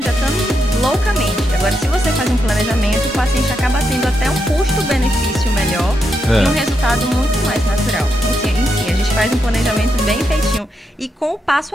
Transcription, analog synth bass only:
\new Staff \with { instrumentName = "Analog synth bass" } { \clef bass \time 4/4 \key gis \minor \tempo 4 = 136 r8 gis,,8 r8 gis,,8 r8 gis,,8 r8 gis,,8 | r8 gis,,8 r8 gis,,8 r8 gis,,8 r8 gis,,8 | r8 dis,8 r8 dis,8 r8 dis,8 r8 dis,8 | r8 dis,8 r8 dis,8 r8 dis,8 r8 cis,8 |
r8 gis,,8 r8 gis,,8 r8 gis,,8 r8 gis,,8 | r8 gis,,8 r8 gis,,8 r8 gis,,8 r8 gis,,8 | }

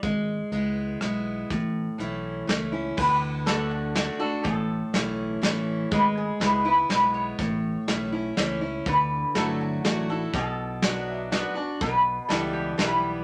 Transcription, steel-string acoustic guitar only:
\new Staff \with { instrumentName = "Steel-string acoustic guitar" } { \time 3/4 \key d \major \tempo 4 = 122 << { r4 <gis b e'>4 <gis b e'>4 | r4 <e a cis' e'>4 <e a cis' e'>8 <cis' e'>8 | r4 <d a d' fis'>4 <d a d' fis'>8 <d' fis'>8 | r4 <e a cis' e'>4 <e a cis' e'>4 |
r4 <gis b e'>8 <b e'>8 <gis b e'>4 | r4 <e a cis' e'>8 <cis' e'>8 <e a cis' e'>8 <cis' e'>8 | r4 <fis a e' fis'>4 <fis a e' fis'>8 <e' fis'>8 | r4 <fis b d' fis'>4 <fis b d' fis'>8 <d' fis'>8 |
r4 <e g b e'>4 <e g b e'>4 | } \\ { gis2 r4 | a,2 r4 | d2 r4 | a,2 r4 |
gis2 r4 | a,2 r4 | d2 r4 | b,2 r4 |
b,2 r4 | } >> }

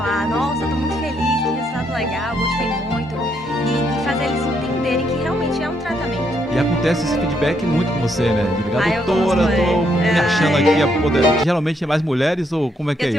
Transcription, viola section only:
\new Staff \with { instrumentName = "Viola section" } { \time 2/4 \key ees \lydian \tempo 4 = 106 << { bes8 bes8 bes8 bes8 | \key bes \major r8 bes8 r8 bes8 | r8 a8 r8 a8 | bes4 bes4 |
a4.~ a16 r16 | f'16 bes'16 f'16 bes'16 f'16 bes'16 f'16 bes'16 | c''16 a'16 c''16 a'16 f'16 bes'16 f'16 bes'16 | a'16 c''16 a'16 c''16 a'16 c''16 a'16 c''16 |
g'16 bes'16 g'16 bes'16 f'16 a'16 f'16 a'16 | r8 bes'16 r8. bes'16 r16 | } \\ { ees'8 ees'8 ees'8 ees'8 | r8 ees'8 r8 cis'8 | r8 c'8 r8 c'8 | d'4 c'4 |
c'4. r8 | r2 | r2 | r2 |
r2 | r2 | } >> }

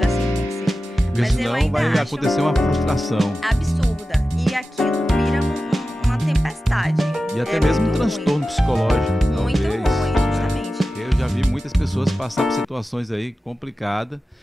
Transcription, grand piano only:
\new Staff \with { instrumentName = "Grand piano" } { \time 4/4 \key bes \major \tempo 4 = 95 << { r1 | r1 | r2. d''16 bes'8 g'16~ | g'16 r4 f''16 g''16 ees''8 r4. r16 |
r1 | } \\ { <g c' d' f'>4. r2 <g c' d' f'>8 | <gis cis' d' fis'>4. r2 <gis cis' d' fis'>8 | <bes d' f' g'>4. r2 r8 | <c' ees' g' a'>4. r8 <c' ees' fis' a'>4 r8 <c' ees' fis' a'>8 |
<bes d' f' a'>4. r2 <bes d' f' a'>8 | } >> }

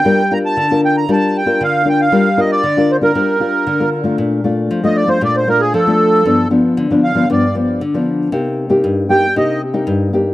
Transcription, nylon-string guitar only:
\new Staff \with { instrumentName = "Nylon-string guitar" } { \time 4/4 \key g \minor \tempo 4 = 116 << { <d' f' bes'>16 r16 <d' f' bes'>8. <d' f' bes'>8. <d' f' bes'>8. <d' f' bes'>8. <d' f' bes'>8 | <d' f' bes'>16 r16 <d' f' bes'>8 r16 <d' f' bes'>8 <d' f' bes'>16 <d' f' bes'>8 <d' f' bes'>8 r16 <d' f' bes'>8 <a d' f'>16~ | \key bes \major <a d' f'>8 <a d' f'>8. <a d' f'>8 <a d' f'>16 <a d' f'>8 <a d' f'>8. <a d' f'>8. | <f b d'>8 <f b d'>8. <f b d'>8 <f b d'>16 <f b d'>16 r16 <f b d'>8 r16 <f b d'>8. |
<bes ees' g'>8. <bes ees' g'>8. <bes ees' g'>16 r16 <bes ees' g'>8 r16 <bes ees' g'>8. <bes ees' g'>8 | } \\ { g4 d4 g4 d4 | g4 d4 g4 d4 | bes,4 f4 bes,4 f4 | g,4 d4 g,4 d4 |
c4 g,4 c4 g,4 | } >> }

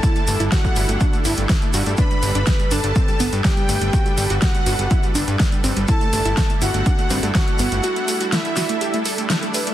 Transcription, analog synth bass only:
\new Staff \with { instrumentName = "Analog synth bass" } { \clef bass \time 4/4 \key g \major \tempo 4 = 123 r8 g,,16 g,,16 r8 g,,16 g,,16 r8 g,,16 g,,16 r8 g,16 g,16 | r8 g,,16 g,,16 r8 g,,16 g,,16 r8 g,,16 g,16 r8 g,,16 g,,16 | r8 g,,16 g,,16 r8 g,,16 g,,16 r8 g,,16 g,16 r8 g,,16 g,,16 | r8 g,,16 g,,16 r8 g,,16 g,,16 r8 g,,16 g,16 r8 g,,16 g,,16 |
r1 | }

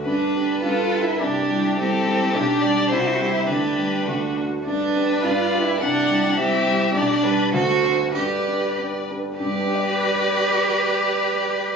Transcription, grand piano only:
\new Staff \with { instrumentName = "Grand piano" } { \time 2/4 \key g \major \tempo 4 = 103 g,8 <b d' g'>8 g,8 <b d' g'>8 | c,8 <g e' g'>8 <g e' g'>8 <g e' g'>8 | b,,8 <g d' g'>8 c,8 <g c' g'>8 | d,8 <g b g'>8 d,8 <a d' fis'>8 |
g,8 <b d' g'>8 g,8 <b d' g'>8 | c,8 <g e' g'>8 <g e' g'>8 <g e' g'>8 | b,,8 <g d' g'>8 d,8 <c' d' a'>8 | g,8 <b d' g'>8 <b d' g'>8 <b d' g'>8 |
<g, g b d' g' d''>2~ | <g, g b d' g' d''>2 | }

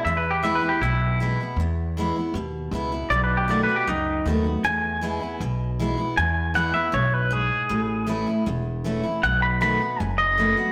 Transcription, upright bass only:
\new Staff \with { instrumentName = "Upright bass" } { \clef bass \time 4/4 \key e \major \tempo 4 = 157 e,2 b,,2 | e,2 dis,4 cis,4 | b,,2 cis,4 dis,4 | e,2 b,,2 |
e,2 b,,2 | a,,2 e,,2 | b,,2 fis,,2 | }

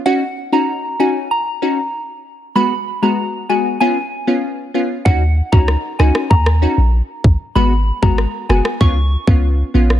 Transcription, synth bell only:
\new Staff \with { instrumentName = "Synth bell" } { \time 4/4 \key ees \minor \tempo 4 = 96 ges''16 r8 bes''8 r16 aes''8 bes''8. r4 r16 | ces'''16 r8 bes''8 r16 aes''8 aes''8. r4 r16 | ges''16 r8 bes''8 r16 aes''8 bes''8. r4 r16 | ces'''16 r8 bes''8 r16 aes''8 des'''8. r4 r16 | }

